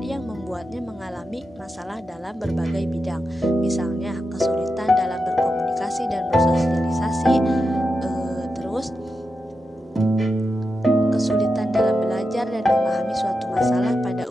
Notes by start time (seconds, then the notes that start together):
Already playing: B2 F#3 B3 D#4 B4 D#5 F#5
2.44 E2
3.42 G3 B3 E4 G4 B4 D#5
4.40 G4 B4 E5
4.88 F#5
5.38 B4 E5 G5
6.33 E2 C5 E5 A5
7.25 G3 C4 E4 C5 E5 G5
9.96 A2
10.85 A3 C4 E4 D#5
11.30 D#5
11.75 A4 C5 E5
12.65 C5 E5 G5
13.57 B2 B4 F#5
13.61 D#5